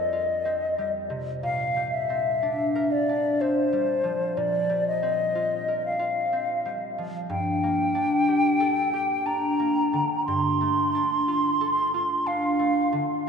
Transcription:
0.00 1.46 F2 soft
0.00 1.68 F3 soft
0.00 0.77 G3 soft
0.00 0.44 C4 soft
0.00 0.11 F4 soft
0.00 1.47 A4 soft
0.00 0.92 D#5 soft
0.13 4.03 F4 soft
0.45 2.08 C4 soft
0.78 1.75 G3 soft
1.10 1.46 C3 soft
1.43 4.36 A#2 soft
1.43 1.96 F5 medium
1.76 3.71 G3 soft
1.94 2.93 E5 medium
2.10 3.40 C4 soft
2.43 3.08 D4 soft
2.75 5.67 A#4 soft
2.92 3.43 D5 soft
3.09 4.42 D4 soft
3.41 5.01 C4 soft
3.41 4.39 C5 soft
3.73 4.68 G3 soft
4.03 6.97 F3 soft
4.37 7.34 A#2 soft
4.37 4.87 D5 medium
4.69 6.64 G3 soft
4.88 5.83 D#5 medium
5.03 6.31 C4 soft
5.35 5.98 F4 soft
5.68 9.58 A#4 soft
5.86 6.80 F5 soft
5.99 7.33 F4 soft
6.33 7.34 C4 soft
6.65 10.30 G3 soft
6.98 7.34 F3 soft
7.29 10.27 G2 soft
7.29 9.28 G5 medium
7.63 9.58 A#3 soft
7.95 9.25 D4 soft
8.28 8.92 G4 soft
8.60 11.60 A4 soft
8.93 10.31 G4 soft
9.26 10.93 D4 soft
9.26 10.25 A#5 medium
9.59 10.30 A#3 soft
9.93 10.30 D3 soft
10.26 13.29 G2 soft
10.26 12.28 C6 medium
10.61 12.58 A3 soft
10.95 12.25 D4 soft
11.28 11.93 F4 soft
11.61 13.29 A4 soft
11.94 13.29 F4 soft
12.26 13.29 D4 soft
12.26 13.00 F5 medium
12.59 13.29 A3 soft
12.93 13.29 D3 soft

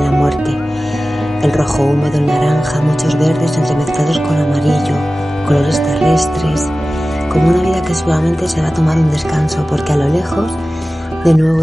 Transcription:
0.00 0.35 D2 medium
0.00 0.34 D3 medium
0.00 0.37 A3 medium
0.00 0.36 F#4 medium
0.12 0.36 F#4 medium
0.38 2.24 G#2 medium
0.38 2.26 B2 medium
0.38 2.26 G#3 medium
0.38 0.87 D#4 medium
0.38 2.26 D#4 medium
0.93 1.17 B3 medium
1.21 1.69 B3 medium
1.74 1.98 D#4 medium
2.01 2.25 D#4 medium
2.28 3.97 B2 medium
2.28 4.13 D3 medium
2.28 5.98 B3 medium
2.28 4.13 D4 medium
2.28 2.76 F#4 medium
2.81 3.05 D4 medium
3.08 3.56 D4 medium
3.62 3.85 F#4 medium
3.88 4.12 F#4 medium
4.14 5.98 G2 medium
4.14 7.88 D3 medium
4.14 4.62 D4 medium
4.14 6.00 G4 medium
4.68 4.92 B3 medium
4.94 5.42 B3 medium
5.47 5.72 D4 medium
5.74 5.98 D4 medium
6.00 7.88 D2 medium
6.00 7.89 A3 medium
6.00 7.89 F#4 medium
6.00 6.50 F#4 medium
6.55 6.80 D4 medium
6.81 7.31 D4 medium
7.36 7.61 F#4 medium
7.64 7.89 F#4 medium
7.90 11.36 E2 medium
7.90 11.36 E3 medium
7.90 11.36 B3 medium
7.90 8.40 G4 medium
7.90 11.36 G4 medium
8.45 8.69 E4 medium
8.72 9.20 E4 medium
9.25 9.49 G4 medium
9.51 9.76 G4 medium
9.78 10.26 G4 medium
10.32 10.56 E4 medium
10.58 11.06 E4 medium
11.12 11.36 G4 medium

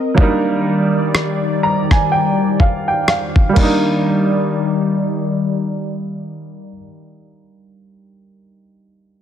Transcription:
0.00 0.12 G3 medium
0.00 0.13 A#3 medium
0.00 0.14 C4 medium
0.00 0.15 D#4 medium
0.00 0.14 A#4 medium
0.00 0.16 A#4 medium
0.00 0.14 D#5 medium
0.15 3.53 D#3 medium
0.15 0.24 F#3 medium
0.15 3.53 G3 medium
0.15 3.52 A#3 medium
0.15 3.53 D4 medium
0.15 3.53 D5 medium
0.15 kick loud
0.20 3.48 G3 medium
0.20 3.54 D#4 medium
0.20 3.55 A#4 medium
1.15 cross-stick loud
1.63 1.89 A#5 medium
1.91 2.10 G#5 medium
1.91 kick medium
1.91 cross-stick medium
2.12 2.56 G5 medium
2.60 2.86 F5 medium
2.60 kick medium
2.88 3.07 G5 medium
3.08 3.53 F5 medium
3.08 cross-stick loud
3.36 kick medium
3.49 6.67 G3 medium
3.53 6.74 D#3 medium
3.53 6.74 G3 medium
3.53 6.71 A#3 medium
3.53 6.74 D5 medium
3.53 kick medium
3.53 crash medium
3.57 6.75 D4 medium
3.57 6.79 D#4 medium
3.65 6.82 A#4 medium

